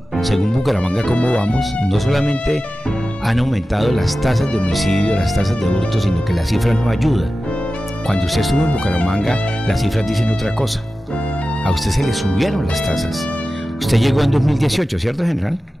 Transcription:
0.12 0.31 F2 medium
0.12 0.31 D#3 medium
0.12 0.31 F3 medium
0.12 0.31 A3 medium
0.12 0.31 C4 medium
0.12 0.31 F4 medium
0.12 0.45 A4 medium
0.44 0.73 C5 medium
0.74 1.05 D5 medium
1.03 1.22 E2 medium
1.03 1.22 D3 medium
1.03 1.22 E3 medium
1.03 1.22 G#3 medium
1.03 1.22 B3 medium
1.03 1.22 E4 medium
1.03 1.49 E5 loud
1.48 1.67 B1 medium
1.48 1.68 B1 medium
1.48 1.67 B2 medium
1.48 1.92 F#5 loud
1.94 2.13 A1 medium
1.94 2.13 A2 medium
1.94 2.13 D3 medium
1.94 2.13 G3 medium
1.94 2.13 A3 medium
1.94 2.13 E4 medium
1.94 2.66 E5 loud
2.64 2.88 D5 medium
2.85 3.05 A1 medium
2.85 3.05 A2 medium
2.85 3.05 C#3 medium
2.85 3.05 G3 medium
2.85 3.05 A3 medium
2.85 3.05 E4 medium
2.85 3.56 C#5 medium
3.32 3.52 E1 medium
3.32 3.52 E2 soft
3.77 4.66 D2 medium
3.77 3.78 D3 medium
3.77 4.66 D3 medium
3.77 4.66 A3 medium
3.77 4.67 C4 medium
3.77 4.11 A4 medium
3.81 4.68 F4 medium
4.10 4.42 C5 medium
4.41 4.73 D5 medium
4.69 5.58 G1 medium
4.69 5.58 G2 medium
4.69 5.57 D3 medium
4.69 5.58 G3 medium
4.69 5.58 A#3 medium
4.69 5.18 E5 loud
4.73 5.59 F4 medium
5.16 5.42 F5 loud
5.40 5.63 D5 medium
5.61 6.49 A1 medium
5.61 6.50 A1 medium
5.61 6.49 A2 medium
5.61 6.48 D3 medium
5.61 6.49 A3 medium
5.61 6.50 C4 soft
5.61 6.50 F4 medium
5.61 5.86 C5 loud
5.85 6.09 D5 medium
6.07 6.31 C5 medium
6.30 7.21 A#4 medium
6.52 7.40 A#1 medium
6.52 7.40 A#2 medium
6.52 7.39 D3 medium
6.52 7.40 A#3 medium
6.52 7.40 C4 medium
6.56 7.41 F4 medium
7.42 8.30 A1 medium
7.42 8.31 A1 medium
7.42 8.31 A2 medium
7.42 8.30 E3 medium
7.42 8.30 A3 medium
7.42 8.31 D4 medium
7.42 7.75 C5 loud
7.46 8.32 A4 medium
7.74 8.06 D5 medium
8.04 8.34 E5 medium
8.32 9.22 D2 medium
8.32 9.21 D3 medium
8.32 9.20 F3 medium
8.32 9.21 C4 medium
8.32 9.22 D4 medium
8.32 8.80 F5 loud
8.36 9.22 A4 medium
8.78 9.02 G5 loud
9.01 9.23 F5 medium
9.23 11.01 A1 medium
9.23 11.01 A2 medium
9.23 11.00 E3 medium
9.23 11.01 A3 medium
9.23 11.01 C#4 medium
9.23 9.49 E5 loud
9.28 11.02 A4 medium
9.47 9.71 G5 loud
9.70 9.93 F5 medium
9.93 10.82 E5 medium
11.08 11.97 D2 medium
11.08 11.10 D3 medium
11.08 11.97 D3 medium
11.08 11.97 A3 medium
11.08 11.98 C4 medium
11.08 11.43 F5 medium
11.12 11.98 F4 medium
11.41 11.74 A#5 loud
11.72 12.04 A5 loud
12.00 12.88 D2 medium
12.00 12.89 D2 medium
12.00 12.01 D3 medium
12.00 12.89 D3 medium
12.00 12.88 G3 medium
12.00 12.89 A#3 medium
12.00 12.48 G5 medium
12.04 12.90 G4 medium
12.69 13.12 E5 loud
12.90 13.78 E2 medium
12.90 13.79 E2 medium
12.90 13.77 D3 medium
12.90 13.78 E3 medium
12.90 13.78 G#3 medium
12.90 13.79 B3 medium
12.90 13.79 E4 medium
13.14 13.57 D5 loud
13.81 14.69 A1 medium
13.81 14.69 A2 medium
13.81 14.68 C#3 medium
13.81 14.68 G3 medium
13.81 14.69 A3 medium
13.85 14.70 E4 medium
14.71 14.77 F2 medium
14.71 14.77 D#3 medium
14.71 14.77 F3 medium
14.71 14.77 A3 medium

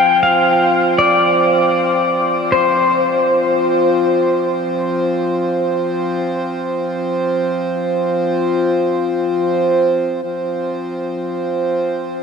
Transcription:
0.00 10.21 F3 medium
0.00 10.21 C4 medium
0.00 0.22 G5 loud
0.23 1.02 F5 medium
0.98 2.58 D5 medium
2.52 3.65 C5 medium
10.22 12.22 F3 medium
10.22 12.22 C4 medium

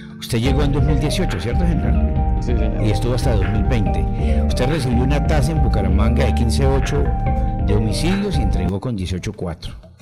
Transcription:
0.00 0.41 D3 medium
0.00 0.41 F3 medium
0.00 0.42 A3 medium
0.00 0.42 F4 medium
0.00 0.43 A4 medium
0.44 0.77 D1 loud
0.44 3.81 D#3 medium
0.44 3.82 G3 medium
0.44 3.82 A#3 medium
0.44 3.83 D#4 medium
0.44 7.23 G4 medium
0.44 3.83 G4 medium
0.44 7.23 A#4 medium
0.44 3.83 A#4 medium
0.44 0.86 C5 loud
0.44 0.76 G5 loud
0.44 8.69 G5 loud
0.44 kick loud
0.44 closed hi-hat medium
0.44 downlifter medium
0.67 closed hi-hat medium
0.78 1.01 D1 loud
0.78 0.95 F5 medium
0.78 kick loud
0.88 1.08 A#4 medium
0.88 closed hi-hat medium
0.99 1.09 F1 loud
0.99 1.17 D#5 loud
1.09 1.30 D1 loud
1.09 1.90 D5 medium
1.21 1.29 G5 medium
1.21 closed hi-hat medium
1.31 1.48 A5 medium
1.31 clap loud
1.31 closed hi-hat medium
1.52 1.75 D1 loud
1.52 1.69 G5 medium
1.52 kick loud
1.73 1.84 D2 loud
1.73 1.90 F5 medium
1.85 2.07 D2 loud
1.85 kick loud
1.95 2.15 D#5 medium
1.95 closed hi-hat medium
2.06 2.15 F1 loud
2.16 2.36 D1 loud
2.16 2.47 G5 loud
2.16 kick loud
2.16 closed hi-hat medium
2.37 2.48 D1 loud
2.37 closed hi-hat medium
2.48 3.19 D1 loud
2.48 2.65 F5 medium
2.48 kick loud
2.58 2.79 D5 medium
2.58 closed hi-hat medium
2.70 2.87 D#5 medium
2.80 3.82 C5 medium
2.91 2.99 G5 medium
2.91 closed hi-hat medium
3.01 3.18 A5 medium
3.01 closed hi-hat medium
3.22 3.43 D1 loud
3.22 3.39 G5 medium
3.22 kick loud
3.22 closed hi-hat medium
3.43 3.54 D1 loud
3.43 3.61 F5 medium
3.43 clap loud
3.55 3.64 D1 loud
3.55 kick loud
3.65 3.85 D1 loud
3.65 3.82 G5 medium
3.65 closed hi-hat medium
3.85 4.17 D1 loud
3.85 7.22 D3 medium
3.85 7.22 G3 medium
3.85 7.23 A#3 medium
3.85 7.23 D4 medium
3.85 7.23 G4 medium
3.85 7.24 A#4 medium
3.85 4.26 D5 loud
3.85 4.17 G5 loud
3.85 kick loud
3.85 closed hi-hat medium
4.07 closed hi-hat medium
4.18 4.49 D2 loud
4.18 4.35 F5 medium
4.18 kick loud
4.29 4.49 C5 medium
4.29 closed hi-hat medium
4.40 4.57 D#5 medium
4.50 4.70 D1 loud
4.50 5.31 D5 medium
4.61 4.69 G5 medium
4.61 closed hi-hat medium
4.71 4.88 A5 medium
4.71 clap loud
4.71 closed hi-hat medium
4.92 5.24 A1 loud
4.92 5.10 G5 medium
4.92 kick loud
5.13 5.31 F5 medium
5.25 5.48 F1 loud
5.25 kick loud
5.35 5.55 D#5 medium
5.35 closed hi-hat medium
5.46 5.56 A1 loud
5.56 5.77 D1 loud
5.56 5.87 G5 loud
5.56 kick loud
5.56 closed hi-hat medium
5.78 5.88 D2 loud
5.78 closed hi-hat medium
5.85 closed hi-hat medium
5.89 6.60 D2 loud
5.89 6.06 F5 medium
5.89 kick loud
5.89 closed hi-hat medium
5.99 6.19 D5 medium
5.99 closed hi-hat medium
6.10 6.27 D#5 medium
6.20 7.22 G5 medium
6.20 cross-stick loud
6.31 6.40 G5 medium
6.31 closed hi-hat medium
6.41 6.58 A5 medium
6.41 closed hi-hat medium
6.63 6.83 D1 loud
6.63 6.80 G5 medium
6.63 kick loud
6.63 closed hi-hat medium
6.74 clap medium
6.84 6.95 D1 loud
6.84 7.01 F5 medium
6.84 clap loud
6.95 7.05 D1 loud
6.95 kick loud
7.05 7.26 D1 loud
7.05 7.22 G5 medium
7.05 cross-stick medium
7.05 closed hi-hat medium
7.25 7.58 D1 loud
7.25 8.69 C3 medium
7.25 8.69 G3 medium
7.25 8.69 A#3 medium
7.25 8.69 D#4 medium
7.25 8.69 A#4 medium
7.25 7.66 C5 loud
7.25 8.69 C5 medium
7.25 7.57 G5 loud
7.25 kick loud
7.25 closed hi-hat medium
7.48 closed hi-hat medium
7.59 7.82 D1 loud
7.59 7.76 F5 medium
7.59 kick loud
7.69 7.89 A#4 loud
7.69 closed hi-hat medium
7.80 7.90 F1 loud
7.80 7.98 D#5 medium
7.90 8.11 D1 loud
7.90 8.69 D5 medium
8.02 8.10 G5 medium
8.02 closed hi-hat medium
8.12 8.29 A5 medium
8.12 clap loud
8.12 closed hi-hat medium
8.33 8.56 D1 loud
8.33 8.50 G5 medium
8.33 kick loud
8.54 8.65 D2 loud
8.54 8.69 F5 medium
8.66 8.69 D2 loud
8.66 kick loud

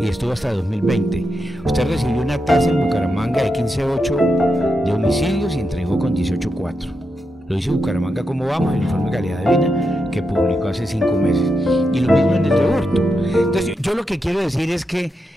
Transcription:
0.00 1.61 G2 medium
0.00 0.82 F3 soft
0.00 0.83 G3 soft
0.00 0.83 A#3 soft
0.00 1.20 D4 soft
0.00 1.68 F4 medium
0.00 1.67 G4 medium
0.00 1.19 A#4 medium
0.00 1.67 D5 medium
0.00 1.67 E5 medium
0.82 1.63 F3 soft
0.82 1.63 G3 soft
0.82 1.63 A#3 soft
1.65 5.01 D2 medium
2.48 3.32 D3 soft
2.48 3.32 F3 soft
2.48 3.32 C4 medium
2.48 3.32 A4 medium
2.48 3.38 F5 medium
3.34 3.95 A4 medium
3.34 4.01 E5 medium
3.97 4.19 F4 soft
3.97 4.20 D5 medium
4.18 5.02 D3 soft
4.18 5.02 F3 soft
4.18 5.03 C4 soft
4.18 4.40 A4 medium
4.18 4.41 E5 medium
4.40 4.61 A4 medium
4.40 4.61 F5 medium
4.61 5.02 G4 medium
4.61 5.01 E5 medium
5.03 8.54 D2 medium
5.03 7.65 F4 medium
5.03 7.64 D5 medium
5.90 6.76 D3 soft
5.90 6.76 F3 soft
5.90 6.76 C4 soft
7.68 8.56 D3 soft
7.68 8.56 F3 soft
7.68 8.56 C4 soft
8.59 12.05 D1 medium
8.59 12.05 D2 medium
9.46 10.33 D3 soft
9.46 10.33 F3 soft
9.46 10.33 C4 soft
9.46 10.31 F4 medium
9.46 10.31 C5 medium
9.46 10.31 F5 medium
10.35 10.97 E4 medium
10.35 10.97 A4 medium
10.35 10.97 C5 medium
10.35 11.03 E5 medium
11.01 11.62 D4 medium
11.01 11.62 F4 medium
11.01 11.68 D5 medium
11.21 12.05 D3 soft
11.21 12.06 F3 soft
11.21 11.65 C4 soft
11.66 12.06 C4 medium
11.66 12.10 C5 medium
12.07 13.74 G1 medium
12.07 13.74 G2 medium
12.07 12.48 E4 medium
12.07 12.48 A#4 medium
12.07 12.48 E5 medium
12.51 13.31 D4 medium
12.51 13.31 A#4 medium
12.51 13.37 D5 medium
12.92 13.74 F3 soft
12.92 13.74 G3 soft
12.92 13.33 A#3 medium
13.34 13.74 A#3 medium
13.34 13.74 F4 soft
13.34 13.74 A#4 medium

